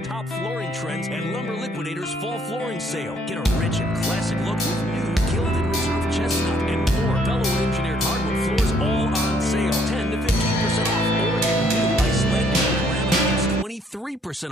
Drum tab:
CC |------|------|------|------|
RD |------|------|------|------|
HH |------|------|x-x-x-|x-x-x-|
SD |------|------|------|------|
BD |------|------|o-----|o-----|

CC |------|------|x-----|------|
RD |------|------|--x-xx|x-x-x-|
HH |x-x-x-|x-x-x-|------|------|
SD |------|------|------|--o-o-|
BD |o-----|o-----|o-----|o-----|